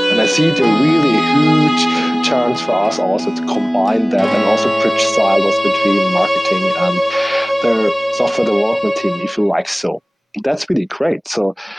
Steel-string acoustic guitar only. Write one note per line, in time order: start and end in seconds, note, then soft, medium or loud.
0.00 0.72 F#3 medium
0.00 0.36 D4 soft
0.00 0.11 F#4 soft
0.00 0.72 C#5 soft
0.12 0.72 F#4 soft
0.37 0.73 D4 soft
0.64 2.22 E2 medium
0.89 1.94 B3 soft
1.14 1.67 E4 soft
1.42 3.19 G#4 soft
1.68 2.84 E4 soft
1.95 2.53 B3 soft
2.23 4.38 E2 soft
2.54 3.86 B3 soft
2.85 3.54 E4 soft
3.19 4.35 G#4 soft
3.54 4.31 E4 soft
3.87 4.27 B3 soft
4.18 9.16 A2 medium
4.24 9.21 G#3 soft
4.28 9.25 C#4 soft
4.28 9.29 E4 medium
4.35 9.33 G#4 medium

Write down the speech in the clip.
And I see the really huge chance for us also to combine that and also bridge silos between marketing and the software development team, if you like so. That's really great. So,